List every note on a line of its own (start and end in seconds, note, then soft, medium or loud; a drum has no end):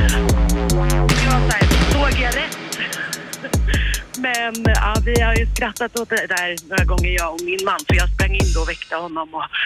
0.00 0.68 A#1 loud
0.09 open hi-hat loud
0.29 kick loud
0.29 closed hi-hat medium
0.49 closed hi-hat medium
0.70 1.49 G1 loud
0.70 closed hi-hat medium
0.90 closed hi-hat medium
1.10 snare loud
1.10 clap medium
1.10 closed hi-hat medium
1.30 closed hi-hat medium
1.51 closed hi-hat medium
1.61 kick loud
1.61 snare medium
1.71 1.90 A#1 loud
1.71 kick medium
1.71 snare medium
1.71 open hi-hat loud
1.81 snare medium
1.91 kick loud
1.91 closed hi-hat medium
2.12 kick medium
2.12 closed hi-hat medium
2.32 closed hi-hat medium
2.52 closed hi-hat soft
2.72 closed hi-hat medium
2.93 closed hi-hat medium
3.13 closed hi-hat medium
3.33 closed hi-hat soft
3.53 kick loud
3.53 closed hi-hat medium
3.74 kick medium
3.74 closed hi-hat soft
3.94 closed hi-hat medium
4.14 closed hi-hat soft
4.35 closed hi-hat medium
4.55 closed hi-hat soft
4.65 kick loud
4.75 closed hi-hat medium
4.95 kick medium
4.95 closed hi-hat soft
5.16 kick loud
5.16 closed hi-hat medium
5.36 kick medium
5.36 closed hi-hat soft
5.56 closed hi-hat medium
5.76 closed hi-hat soft
5.97 closed hi-hat medium
6.17 closed hi-hat soft
6.37 closed hi-hat medium
6.58 closed hi-hat soft
6.78 kick loud
6.78 closed hi-hat medium
6.98 kick medium
6.98 closed hi-hat soft
7.18 closed hi-hat medium
7.39 closed hi-hat soft
7.59 closed hi-hat medium
7.79 closed hi-hat soft
7.90 kick loud
7.99 closed hi-hat medium
8.20 kick medium
8.20 closed hi-hat soft
8.40 kick loud
8.40 crash medium